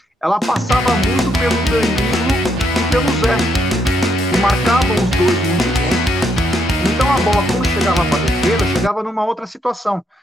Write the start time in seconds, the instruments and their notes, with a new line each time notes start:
0.42 snare
0.56 mid tom
0.70 picked electric bass B1, overdriven electric guitar B2 F#3 B3, kick, open hi-hat
0.86 picked electric bass E2, overdriven electric guitar E3 B3 E4, snare
1.02 picked electric bass F#2, overdriven electric guitar F#3 C#4 F#4, kick, open hi-hat
1.18 picked electric bass B1, overdriven electric guitar B2 F#3, snare
1.34 picked electric bass E2, overdriven electric guitar E3 B3 E4, kick, open hi-hat
1.51 snare
1.65 picked electric bass D#2, overdriven electric guitar D#3 A#3 D#4, kick, open hi-hat
1.83 snare
1.96 picked electric bass B1, overdriven electric guitar B2 F#3 B3, kick, open hi-hat
2.11 picked electric bass E2, overdriven electric guitar E3 B3 E4, snare
2.28 picked electric bass F#2, overdriven electric guitar F#3 C#4 F#4, kick, open hi-hat
2.43 picked electric bass B1, overdriven electric guitar B2 F#3, snare
2.59 picked electric bass E2, overdriven electric guitar E3 B3 E4, kick, open hi-hat
2.76 snare
2.91 picked electric bass D#2, overdriven electric guitar D#3 A#3 D#4, kick, open hi-hat
3.08 snare
3.23 picked electric bass B1, overdriven electric guitar B2 F#3 B3, kick, open hi-hat
3.38 picked electric bass E2, overdriven electric guitar E3 B3 E4, snare
3.54 picked electric bass F#2, overdriven electric guitar F#3 C#4 F#4, kick, open hi-hat
3.70 picked electric bass B1, overdriven electric guitar B2 F#3, snare
3.85 picked electric bass F#2, overdriven electric guitar F#3 C#4 F#4, kick, open hi-hat
4.03 snare
4.18 open hi-hat
4.32 picked electric bass B1, overdriven electric guitar B2 F#3 B3, snare
4.48 picked electric bass B1, overdriven electric guitar B2 F#3 B3, kick, open hi-hat
4.64 picked electric bass E2, overdriven electric guitar E3 B3 E4, snare
4.81 picked electric bass F#2, overdriven electric guitar F#3 C#4 F#4, kick, open hi-hat
4.96 picked electric bass B1, overdriven electric guitar B2 F#3, snare
5.12 picked electric bass F#2, overdriven electric guitar F#3 C#4 F#4, kick, open hi-hat
5.28 snare
5.44 open hi-hat
5.58 picked electric bass B1, overdriven electric guitar B2 F#3 B3, snare
5.74 picked electric bass B1, overdriven electric guitar B2 F#3 B3, kick, crash
5.90 picked electric bass E2, overdriven electric guitar E3 B3 E4, snare
6.06 picked electric bass F#2, overdriven electric guitar F#3 C#4 F#4, kick, open hi-hat
6.21 picked electric bass B1, overdriven electric guitar B2 F#3, snare
6.36 picked electric bass E2, overdriven electric guitar E3 B3 E4, kick, open hi-hat
6.53 snare
6.68 picked electric bass D#2, overdriven electric guitar D#3 A#3 D#4, kick, open hi-hat
6.86 snare
7.00 picked electric bass B1, overdriven electric guitar B2 F#3 B3, kick, open hi-hat
7.15 picked electric bass E2, overdriven electric guitar E3 B3 E4, snare
7.30 picked electric bass F#2, overdriven electric guitar F#3 C#4 F#4, kick
7.34 distorted electric guitar F#3 F#4, open hi-hat
7.46 picked electric bass B1, overdriven electric guitar B2 F#3, snare
7.63 picked electric bass E2, overdriven electric guitar E3 B3 E4, kick, open hi-hat
7.81 snare
7.94 picked electric bass D#2, overdriven electric guitar D#3 A#3 D#4, kick, open hi-hat
8.12 snare
8.25 picked electric bass B1, overdriven electric guitar B2 F#3 B3, kick, open hi-hat
8.42 picked electric bass E2, overdriven electric guitar E3 B3 E4, snare
8.58 picked electric bass F#2, overdriven electric guitar F#3 C#4 F#4, kick, open hi-hat
8.74 picked electric bass B1, overdriven electric guitar B2 F#3, snare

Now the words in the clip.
ela passava muito pelo Danilo e pelo Zé, que marcavam os dois muito bem então a bola, quando chegava para a defesa, chegava numa outra situação.